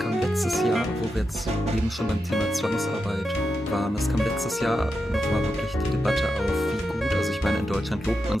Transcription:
0.00 0.20 G#2 medium
0.00 0.14 F4 medium
0.11 0.26 F#4 loud
0.11 snare soft
0.21 0.51 F#2 loud
0.21 0.45 G#4 loud
0.21 hi-hat pedal medium
0.21 ride medium
0.41 0.57 F4 loud
0.41 ride soft
0.52 0.83 F2 medium
0.52 0.71 D#3 medium
0.52 0.71 G#3 medium
0.52 0.71 C#4 medium
0.52 0.71 F4 medium
0.52 hi-hat pedal medium
0.52 ride medium
0.56 0.74 F#4 loud
0.72 0.81 A#3 loud
0.72 snare medium
0.72 ride medium
0.84 1.14 C#2 medium
0.84 1.02 F3 medium
0.84 1.02 A#3 medium
0.84 1.02 D#4 medium
0.84 1.02 F#4 medium
0.84 ride medium
0.95 snare soft
1.03 snare soft
1.03 ride medium
1.15 1.25 A#1 loud
1.15 hi-hat pedal medium
1.25 1.35 G#1 medium
1.35 1.45 F#1 medium
1.35 snare medium
1.45 1.77 G#1 medium
1.45 1.65 D#3 medium
1.45 1.65 G#3 medium
1.45 1.65 C#4 medium
1.45 1.65 F4 medium
1.45 snare loud
1.45 hi-hat pedal medium
1.66 snare medium
1.77 2.07 D#2 medium
1.77 kick medium
1.77 crash medium
1.98 2.09 D#3 medium
1.98 2.09 G#3 medium
1.98 2.09 C#4 medium
1.98 2.09 F4 medium
2.08 2.39 F2 medium
2.08 hi-hat pedal medium
2.08 ride medium
2.29 2.70 C3 medium
2.29 2.70 C#3 medium
2.29 2.70 F#3 medium
2.29 2.70 D#4 medium
2.29 2.60 C#5 loud
2.29 ride soft
2.40 2.71 F#2 medium
2.40 hi-hat pedal medium
2.40 ride medium
2.60 3.02 A#4 loud
2.60 ride medium
2.71 3.02 G#2 medium
2.71 2.90 D#3 medium
2.71 2.90 G#3 medium
2.71 2.90 C#4 medium
2.71 2.90 F4 medium
2.71 ride medium
2.83 snare soft
2.93 snare soft
3.02 3.33 F2 loud
3.02 ride medium
3.08 3.24 A#4 medium
3.25 3.64 C#5 loud
3.34 3.65 C#2 medium
3.34 3.82 C3 medium
3.34 3.65 C#3 medium
3.34 3.65 F#3 medium
3.34 3.65 D#4 medium
3.34 hi-hat pedal medium
3.34 ride medium
3.54 ride soft
3.66 3.96 D#2 medium
3.66 3.84 C#3 medium
3.66 3.84 F#3 medium
3.66 3.84 C4 medium
3.66 3.84 D#4 medium
3.66 ride medium
3.71 3.87 C#5 medium
3.97 4.27 C2 medium
3.97 4.15 C#3 medium
3.97 4.15 F#3 medium
3.97 4.15 C4 medium
3.97 4.15 D#4 medium
3.97 hi-hat pedal soft
3.97 ride medium
4.17 4.48 C#5 loud
4.17 ride medium
4.28 4.59 A#1 medium
4.28 4.47 F#3 medium
4.28 4.47 C4 medium
4.28 4.47 F4 medium
4.28 4.47 G#4 medium
4.28 hi-hat pedal medium
4.52 4.90 A#4 medium
4.60 4.90 G#1 medium
4.60 4.78 D#3 medium
4.60 4.78 G#3 medium
4.60 4.78 C#4 medium
4.60 4.78 F4 medium
4.60 ride medium
4.80 kick medium
4.91 5.21 F#1 medium
4.91 snare soft
4.91 ride medium
4.95 5.12 A#4 medium
5.11 5.53 C#5 loud
5.11 kick medium
5.22 5.52 F1 medium
5.22 5.54 D#3 medium
5.22 5.54 G#3 medium
5.22 5.54 C#4 medium
5.22 5.54 G#4 medium
5.22 hi-hat pedal medium
5.22 ride medium
5.42 snare medium
5.53 5.83 G#1 medium
5.53 snare soft
5.53 ride medium
5.58 5.74 C#5 medium
5.74 6.14 D#3 medium
5.74 6.14 G#3 medium
5.74 6.14 C#4 medium
5.74 6.15 F#4 medium
5.74 kick medium
5.84 6.15 C2 medium
5.84 hi-hat pedal medium
5.84 ride medium
6.05 6.40 C#5 loud
6.05 ride soft
6.15 6.46 C#2 medium
6.15 hi-hat pedal medium
6.15 ride medium
6.36 6.80 A#4 loud
6.36 ride medium
6.47 6.78 D#2 medium
6.47 6.66 D#3 medium
6.47 6.66 G#3 medium
6.47 6.66 C#4 medium
6.47 6.66 F#4 medium
6.47 ride medium
6.67 snare medium
6.79 6.89 F2 loud
6.79 hi-hat pedal medium
6.79 ride medium
6.83 6.99 A#4 medium
6.89 6.99 D#2 medium
6.99 7.09 C#2 medium
6.99 7.40 C#5 loud
7.10 7.40 F#2 medium
7.10 7.28 D#3 medium
7.10 7.28 G#3 medium
7.10 7.28 C#4 medium
7.10 7.28 G#4 medium
7.10 ride medium
7.41 7.71 D#2 medium
7.41 8.29 F3 medium
7.41 8.29 A#3 medium
7.41 8.29 D#4 medium
7.41 8.29 G#4 medium
7.41 ride medium
7.46 7.56 C#5 loud
7.72 8.03 C#2 medium
7.72 hi-hat pedal medium
7.72 ride medium
8.04 8.34 A#1 medium
8.04 hi-hat pedal medium
8.04 ride medium
8.08 8.29 C#5 loud
8.24 8.35 C5 medium
8.24 snare medium
8.24 ride medium

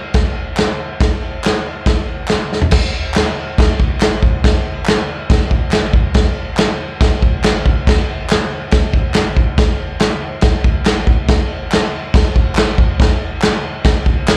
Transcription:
0.14 kick loud
0.14 snare loud
0.14 crash medium
0.57 snare loud
0.57 clap loud
0.57 crash medium
1.00 kick loud
1.00 snare loud
1.00 crash medium
1.44 snare loud
1.44 clap loud
1.44 crash medium
1.86 kick loud
1.86 snare loud
1.86 crash medium
2.28 snare loud
2.28 clap loud
2.28 crash medium
2.53 snare medium
2.62 floor tom medium
2.71 kick loud
2.71 snare loud
2.71 crash loud
2.71 crash medium
3.14 snare loud
3.14 clap loud
3.14 crash medium
3.58 kick loud
3.58 snare loud
3.58 crash medium
3.80 kick medium
4.01 snare loud
4.01 clap loud
4.01 crash medium
4.23 kick medium
4.44 kick loud
4.44 snare loud
4.44 crash medium
4.86 snare loud
4.86 clap loud
4.86 crash medium
5.30 kick loud
5.30 snare loud
5.30 crash medium
5.51 kick medium
5.71 snare loud
5.71 clap medium
5.71 crash medium
5.93 kick medium
6.14 kick loud
6.14 snare loud
6.14 crash medium
6.57 snare loud
6.57 clap loud
6.57 crash medium
7.01 kick loud
7.01 snare loud
7.01 crash medium
7.22 kick medium
7.43 snare loud
7.43 clap loud
7.43 crash medium
7.66 kick medium
7.87 kick loud
7.87 snare loud
7.87 crash medium
8.30 snare loud
8.30 clap loud
8.30 crash medium
8.71 kick loud
8.71 snare loud
8.71 crash medium
8.94 kick loud
9.14 snare loud
9.14 clap loud
9.14 crash medium
9.37 kick medium
9.58 kick loud
9.58 snare loud
9.58 crash medium
10.00 snare loud
10.00 clap loud
10.00 crash medium
10.41 kick loud
10.41 snare loud
10.41 crash medium
10.64 kick loud
10.85 snare loud
10.85 clap loud
10.85 crash medium
11.07 kick medium
11.28 kick loud
11.28 snare loud
11.28 crash medium
11.72 snare loud
11.72 clap loud
11.72 crash medium
12.14 kick loud
12.14 snare loud
12.14 crash medium
12.36 kick medium
12.55 snare loud
12.55 clap loud
12.55 crash medium
12.78 kick medium
13.00 kick loud
13.00 snare loud
13.00 crash medium
13.42 snare loud
13.42 clap loud
13.42 crash medium
13.84 kick loud
13.84 snare loud
13.84 crash medium
14.06 kick medium
14.27 snare loud
14.27 clap loud
14.27 crash medium

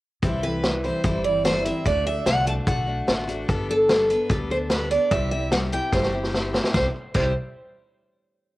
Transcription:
0.22 0.88 C2 medium
0.22 0.43 C3 medium
0.22 0.43 E3 medium
0.22 0.43 G3 medium
0.22 0.42 C4 medium
0.22 0.41 E4 medium
0.22 kick loud
0.22 closed hi-hat medium
0.42 0.63 G3 soft
0.42 0.63 C4 soft
0.42 0.63 E4 soft
0.42 0.85 B4 medium
0.63 0.84 E3 medium
0.63 0.83 G3 medium
0.63 0.82 C4 medium
0.63 0.81 E4 medium
0.63 snare medium
0.63 closed hi-hat medium
0.82 1.04 G3 soft
0.82 1.04 C4 soft
0.82 1.04 E4 soft
0.82 1.03 C5 medium
0.82 closed hi-hat medium
1.04 1.70 G1 medium
1.04 1.25 C3 medium
1.04 1.25 E3 medium
1.04 1.25 G3 medium
1.04 1.24 C4 medium
1.04 1.22 E4 medium
1.04 1.24 C5 medium
1.04 kick loud
1.04 closed hi-hat medium
1.24 1.43 G3 soft
1.24 1.44 C4 soft
1.24 1.45 E4 soft
1.24 1.44 D5 medium
1.44 1.65 E3 medium
1.44 1.65 G3 medium
1.44 1.65 C4 medium
1.44 1.63 E4 medium
1.44 1.65 C5 medium
1.44 snare loud
1.44 closed hi-hat medium
1.65 1.85 G3 soft
1.65 1.85 C4 medium
1.65 1.86 E4 medium
1.65 1.86 E5 medium
1.65 closed hi-hat medium
1.85 2.19 D2 medium
1.85 2.06 D3 medium
1.85 2.06 A3 medium
1.85 2.05 D4 medium
1.85 2.04 F#4 medium
1.85 2.05 D5 medium
1.85 kick loud
1.85 closed hi-hat medium
2.05 2.25 A3 soft
2.05 2.26 D4 soft
2.05 2.26 F#4 soft
2.05 2.26 E5 medium
2.26 2.61 C2 medium
2.26 2.47 D3 medium
2.26 2.47 A3 medium
2.26 2.46 D4 medium
2.26 2.45 F#4 medium
2.26 2.47 F#5 loud
2.26 snare medium
2.26 closed hi-hat medium
2.46 2.66 A3 soft
2.46 2.67 D4 soft
2.46 2.67 F#4 soft
2.46 2.53 A5 medium
2.46 closed hi-hat medium
2.67 3.02 B1 medium
2.67 2.88 D3 medium
2.67 2.87 A3 medium
2.67 2.87 D4 medium
2.67 2.85 F#4 medium
2.67 3.25 F#5 medium
2.67 kick loud
2.67 closed hi-hat medium
2.86 3.07 A3 soft
2.86 3.08 D4 soft
2.86 3.08 F#4 soft
3.08 3.43 A1 medium
3.08 3.28 D3 medium
3.08 3.29 A3 medium
3.08 3.28 D4 medium
3.08 3.26 F#4 medium
3.08 snare loud
3.08 closed hi-hat medium
3.28 3.49 A3 medium
3.28 3.48 D4 medium
3.28 3.48 F#4 medium
3.28 closed hi-hat medium
3.48 4.14 G1 medium
3.48 3.69 G3 medium
3.48 3.69 B3 medium
3.48 3.68 D4 medium
3.48 3.67 A4 medium
3.48 kick loud
3.48 closed hi-hat medium
3.69 3.89 B3 soft
3.69 3.89 D4 soft
3.69 3.89 A4 soft
3.69 4.12 A4 medium
3.89 4.10 G3 medium
3.89 4.10 B3 medium
3.89 4.09 D4 medium
3.89 4.08 A4 medium
3.89 snare loud
3.89 closed hi-hat medium
4.09 4.29 B3 soft
4.09 4.30 D4 soft
4.09 4.30 A4 soft
4.09 4.29 B4 medium
4.09 closed hi-hat medium
4.30 4.96 D2 medium
4.30 4.50 G3 medium
4.30 4.51 B3 medium
4.30 4.50 D4 medium
4.30 4.49 A4 medium
4.30 4.36 B4 medium
4.30 kick loud
4.30 closed hi-hat medium
4.50 4.70 B3 soft
4.50 4.71 D4 soft
4.50 4.71 A4 soft
4.50 4.57 C5 medium
4.70 4.91 G3 medium
4.70 4.91 B3 medium
4.70 4.91 D4 medium
4.70 4.90 A4 medium
4.70 4.90 B4 medium
4.70 snare loud
4.70 closed hi-hat medium
4.91 5.11 B3 soft
4.91 5.12 D4 medium
4.91 5.11 A4 medium
4.91 5.12 D5 medium
4.91 closed hi-hat medium
5.11 5.77 C2 medium
5.11 5.32 C3 medium
5.11 5.32 G3 medium
5.11 5.32 C4 medium
5.11 5.31 E4 medium
5.11 5.30 G4 medium
5.11 5.30 E5 loud
5.11 kick loud
5.11 closed hi-hat medium
5.31 5.51 C4 soft
5.31 5.51 E4 soft
5.31 5.52 G4 soft
5.31 5.52 E5 medium
5.51 5.72 G3 medium
5.51 5.72 C4 medium
5.51 5.71 E4 medium
5.51 5.71 G4 medium
5.51 5.58 F#5 loud
5.51 snare loud
5.51 closed hi-hat medium
5.72 5.92 C4 soft
5.72 5.92 E4 soft
5.72 5.92 G4 medium
5.72 5.92 G5 loud
5.72 closed hi-hat medium
5.92 6.58 G1 medium
5.92 6.13 C3 medium
5.92 6.13 G3 medium
5.92 6.13 C4 medium
5.92 6.13 E4 medium
5.92 6.12 G4 medium
5.92 6.50 C5 medium
5.92 kick loud
5.92 snare medium
6.03 snare soft
6.13 6.32 C4 soft
6.13 6.33 E4 soft
6.13 6.33 G4 medium
6.24 snare medium
6.32 6.53 G3 medium
6.32 6.53 C4 medium
6.32 6.52 E4 medium
6.32 6.51 G4 medium
6.32 snare medium
6.53 6.74 C4 medium
6.53 6.74 E4 medium
6.53 6.73 G4 medium
6.53 snare medium
6.64 snare medium
6.74 6.85 C2 medium
6.74 6.86 C3 medium
6.74 6.86 G3 medium
6.74 6.87 C4 medium
6.74 6.87 E4 medium
6.74 6.87 G4 medium
6.74 6.85 C5 medium
6.74 kick loud
6.74 snare medium
7.14 7.34 C2 medium
7.14 7.30 C3 medium
7.14 7.31 G3 medium
7.14 7.31 C4 medium
7.14 7.32 E4 medium
7.14 7.32 G4 medium
7.14 7.33 C5 medium
7.14 kick loud
7.14 crash medium

